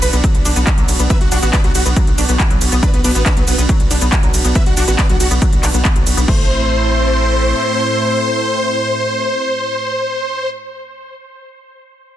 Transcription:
Already playing: supersaw synth B3 D4 F#4
0.02 analog synth bass B1, supersaw synth B4, open hi-hat, ride, shaker
0.13 analog synth bass B1, synth arpeggio sound B3, closed hi-hat, shaker
0.24 synth arpeggio sound F#3, kick, closed hi-hat, shaker
0.35 analog synth bass B1, closed hi-hat
0.45 analog synth bass B1, synth arpeggio sound D4, open hi-hat, ride, shaker
0.56 analog synth bass B1, synth arpeggio sound B3, closed hi-hat, shaker
0.67 kick, clap, closed hi-hat, shaker
0.78 analog synth bass B1, synth arpeggio sound F#3, closed hi-hat
0.88 analog synth bass B1, open hi-hat, ride, shaker
0.99 analog synth bass B1, synth arpeggio sound B3, closed hi-hat, shaker
1.10 synth arpeggio sound F#3, supersaw synth B4 E5, kick, closed hi-hat, shaker
1.21 analog synth bass B1, supersaw synth F#4, closed hi-hat
1.32 analog synth bass B1, synth arpeggio sound D4, supersaw synth F#4, open hi-hat, ride, shaker
1.43 analog synth bass A1, synth arpeggio sound B3, supersaw synth F#4, closed hi-hat, shaker
1.53 supersaw synth B4 D5, kick, clap, closed hi-hat, shaker
1.64 analog synth bass B1, synth arpeggio sound F#3, supersaw synth F#4, closed hi-hat
1.75 analog synth bass B1, supersaw synth F#4, open hi-hat, ride, shaker
1.86 analog synth bass B1, synth arpeggio sound B3, closed hi-hat, shaker
1.96 synth arpeggio sound F#3, kick, closed hi-hat, shaker
2.07 analog synth bass B1, closed hi-hat
2.18 analog synth bass B1, synth arpeggio sound D4, open hi-hat, ride, shaker
2.29 analog synth bass B1, synth arpeggio sound B3, closed hi-hat, shaker
2.40 kick, clap, closed hi-hat, shaker
2.50 analog synth bass B1, synth arpeggio sound F#3, closed hi-hat
2.61 analog synth bass B1, open hi-hat, ride, shaker
2.72 analog synth bass B1, synth arpeggio sound B3, closed hi-hat, shaker
2.83 synth arpeggio sound F#3, supersaw synth D4 B4, kick, closed hi-hat, shaker
2.94 analog synth bass B1, supersaw synth B3, closed hi-hat
3.04 analog synth bass B1, supersaw synth B3, synth arpeggio sound D4, open hi-hat, ride, shaker
3.15 analog synth bass A1, supersaw synth B3, synth arpeggio sound B3, closed hi-hat, shaker
3.26 supersaw synth D4 B4, kick, clap, closed hi-hat, shaker
3.37 analog synth bass B1, synth arpeggio sound F#3, supersaw synth B3, closed hi-hat
3.48 analog synth bass B1, supersaw synth B3, open hi-hat, ride, shaker
3.58 analog synth bass B1, synth arpeggio sound B3, closed hi-hat, shaker
3.69 synth arpeggio sound F#3, kick, closed hi-hat, shaker
3.80 analog synth bass B1, closed hi-hat
3.91 analog synth bass B1, synth arpeggio sound D4, open hi-hat, ride, shaker
4.01 analog synth bass B1, synth arpeggio sound B3, closed hi-hat, shaker
4.12 kick, clap, closed hi-hat, shaker
4.23 analog synth bass B1, synth arpeggio sound F#3, closed hi-hat
4.34 analog synth bass B1, open hi-hat, ride, shaker
4.45 analog synth bass B1, synth arpeggio sound B3, closed hi-hat, shaker
4.55 synth arpeggio sound F#3, supersaw synth B4 E5, kick, closed hi-hat, shaker
4.66 analog synth bass B1, supersaw synth F#4, closed hi-hat
4.77 analog synth bass B1, synth arpeggio sound D4, supersaw synth F#4, open hi-hat, ride, shaker
4.88 analog synth bass A1, synth arpeggio sound B3, supersaw synth F#4, closed hi-hat, shaker
4.99 supersaw synth B4 D5, kick, clap, closed hi-hat, shaker
5.09 analog synth bass B1, synth arpeggio sound F#3, supersaw synth F#4, closed hi-hat
5.20 analog synth bass B1, supersaw synth F#4, open hi-hat, ride, shaker
5.31 analog synth bass B1, synth arpeggio sound B3, closed hi-hat, shaker
5.42 synth arpeggio sound F#3, kick, closed hi-hat, shaker
5.53 analog synth bass B1, closed hi-hat
5.63 analog synth bass B1, synth arpeggio sound D4, clap, open hi-hat, ride, shaker
5.74 analog synth bass B1, synth arpeggio sound B3, closed hi-hat, shaker
5.85 kick, clap, closed hi-hat, shaker
5.96 analog synth bass B1, synth arpeggio sound F#3, closed hi-hat
6.06 analog synth bass B1, open hi-hat, ride, shaker
6.17 analog synth bass B1, synth arpeggio sound B3, closed hi-hat, shaker
6.28 analog synth bass A1, supersaw synth A2 A3 C4 E4 C5, synth arpeggio sound A3, kick, crash

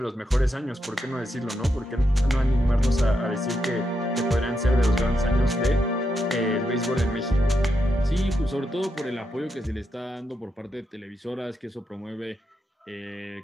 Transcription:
0.30 analog synth bass G1, ambient pad F3, shaker
0.83 shaker
0.98 ambient pad A#3, finger snap, shaker
1.50 shaker
1.64 ambient pad G4, kick, shaker
1.97 analog synth bass G1
2.06 ambient pad D5
2.16 shaker
2.31 finger snap, shaker
2.64 analog synth bass G1
2.83 shaker
2.98 analog synth bass G1, shaker
3.50 shaker
3.64 finger snap, shaker
4.16 shaker
4.31 kick, shaker
4.64 analog synth bass A#1
4.83 shaker
4.97 analog synth bass D1, finger snap, shaker
5.30 analog synth bass G1
5.50 shaker
5.64 analog synth bass G1, shaker
6.16 shaker
6.31 finger snap, shaker
6.83 shaker
6.97 kick, shaker
7.31 analog synth bass G1
7.50 shaker
7.64 finger snap, shaker
7.98 analog synth bass G1
8.16 shaker
8.31 analog synth bass G1, shaker
8.83 shaker
8.98 finger snap, shaker
9.50 shaker
9.64 analog synth bass D2, kick, shaker
10.16 shaker
10.31 finger snap, shaker
10.64 analog synth bass A#1
10.83 shaker

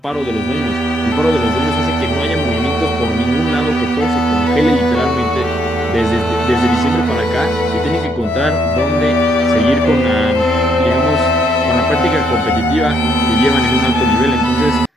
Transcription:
0.10 cello E2, viola B3, violin G4 G5
1.12 violin A4
2.11 viola A3, violin G4
2.57 violin F#4
3.03 viola B3, violin G4
4.00 cello E2, viola B3, violin A4 F#5
4.47 violin B4
4.95 viola A3, violin F#4 F#5
5.46 violin G4
5.98 viola A3, violin A4 F#5
6.53 viola B3
7.07 viola A3, violin B4 F#5
8.23 cello E2, violin E5
8.77 viola B3, violin G4 D5
9.30 cello E2
9.85 viola B3, violin G4 C5
10.36 cello E2, viola C4, violin A4
10.90 viola C4, violin A4 E5
11.42 cello E2
11.93 viola C4, violin A4 F#5
12.44 cello D#2
12.93 viola B3, violin A4 G5
13.45 cello D#2
13.95 viola B3, violin A4 A5
14.46 cello D#2, violin B5

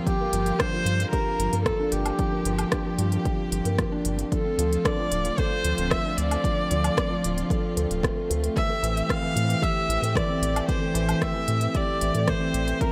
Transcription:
Already playing: string section G3 A#3 F4
0.06 string section D3, felt piano F3, viola G4, kick, closed hi-hat
0.20 felt piano A#3
0.33 analog synth bass G1, felt piano F3, closed hi-hat
0.46 closed hi-hat
0.59 felt piano D4, viola C5, kick, cross-stick, closed hi-hat
0.73 felt piano F3
0.85 analog synth bass G2, felt piano F4, closed hi-hat
1.00 felt piano F3, closed hi-hat
1.11 felt piano G4, viola A#4, kick, closed hi-hat
1.39 analog synth bass G1, felt piano F3, closed hi-hat
1.53 analog synth bass G2, felt piano A#3, closed hi-hat
1.64 felt piano F3, viola A4, kick, cross-stick, closed hi-hat
1.80 felt piano D4
1.91 analog synth bass G1, viola G4, closed hi-hat
2.06 felt piano F3, closed hi-hat, low woodblock
2.19 felt piano F3, string section G4, kick, closed hi-hat
2.32 felt piano A#3
2.45 analog synth bass G1, felt piano F3, closed hi-hat
2.59 closed hi-hat, low woodblock
2.72 felt piano D4, kick, cross-stick, closed hi-hat
2.86 felt piano F3
2.98 analog synth bass G2, felt piano F4, closed hi-hat
3.12 felt piano F3, closed hi-hat
3.25 felt piano G4, kick, closed hi-hat
3.52 analog synth bass G1, felt piano F3, closed hi-hat
3.65 analog synth bass G2, felt piano A#3, closed hi-hat
3.78 felt piano F3, kick, cross-stick, closed hi-hat
3.92 felt piano D4
4.05 analog synth bass G1, closed hi-hat
4.19 felt piano F3, closed hi-hat
4.32 string section D3 A3 C4 F4, felt piano F3, viola A4, kick, closed hi-hat
4.45 felt piano C4
4.58 analog synth bass D2, felt piano F3, closed hi-hat
4.73 closed hi-hat
4.85 felt piano D4, viola D5, kick, cross-stick, closed hi-hat
4.99 felt piano F3
5.12 analog synth bass D1, felt piano F4, closed hi-hat
5.25 felt piano F3, closed hi-hat
5.38 felt piano A4, viola C5, kick, closed hi-hat
5.64 analog synth bass D2, felt piano F3, closed hi-hat
5.78 analog synth bass D1, felt piano C4, closed hi-hat
5.90 felt piano F3, viola E5, kick, cross-stick, closed hi-hat
6.06 felt piano D4
6.17 analog synth bass D2, viola D5, closed hi-hat
6.31 felt piano F3, closed hi-hat, low woodblock
6.44 felt piano F3, kick, closed hi-hat
6.58 felt piano C4
6.70 analog synth bass D2, felt piano F3, closed hi-hat
6.84 closed hi-hat, low woodblock
6.97 felt piano D4, kick, cross-stick, closed hi-hat
7.11 felt piano F3
7.24 analog synth bass D1, felt piano F4, closed hi-hat
7.37 felt piano F3, closed hi-hat
7.50 felt piano A4, kick, closed hi-hat
7.77 analog synth bass D2, felt piano A4, closed hi-hat
7.90 analog synth bass D1, closed hi-hat
8.03 felt piano A3, kick, cross-stick, closed hi-hat
8.17 felt piano A4
8.30 analog synth bass D2, felt piano A3, closed hi-hat
8.43 felt piano A3, closed hi-hat
8.56 felt piano E3, string section E3 G4, viola E5, kick, closed hi-hat
8.70 felt piano A3
8.82 analog synth bass A1, felt piano E3, closed hi-hat
8.97 closed hi-hat
9.09 felt piano C4, viola F5, kick, cross-stick, closed hi-hat
9.22 felt piano E3
9.35 analog synth bass A2, felt piano E4, closed hi-hat
9.48 felt piano E3, closed hi-hat
9.62 felt piano G4, viola E5, kick, closed hi-hat
9.89 analog synth bass A1, felt piano E3, closed hi-hat
10.02 analog synth bass A2, felt piano A3, closed hi-hat
10.15 felt piano E3, viola D5, kick, cross-stick, closed hi-hat
10.28 felt piano C4
10.42 analog synth bass A1, closed hi-hat
10.55 felt piano E3, closed hi-hat, low woodblock
10.68 felt piano E3, viola C5, kick, closed hi-hat
10.81 felt piano A3
10.94 analog synth bass A1, felt piano E3, closed hi-hat
11.09 closed hi-hat, low woodblock
11.22 viola E5, kick, cross-stick, closed hi-hat
11.34 felt piano E3
11.47 analog synth bass A2, felt piano E4, closed hi-hat
11.61 felt piano E3, closed hi-hat
11.74 felt piano G4, viola D5, kick, closed hi-hat
12.01 analog synth bass A1, felt piano E3, closed hi-hat
12.15 analog synth bass A2, felt piano A3, closed hi-hat
12.28 felt piano E3, viola C5, kick, cross-stick, closed hi-hat
12.41 felt piano C4
12.54 analog synth bass A1, closed hi-hat
12.67 felt piano E3, closed hi-hat
12.80 string section F3 A#3, felt piano F3, viola A#4, kick, closed hi-hat

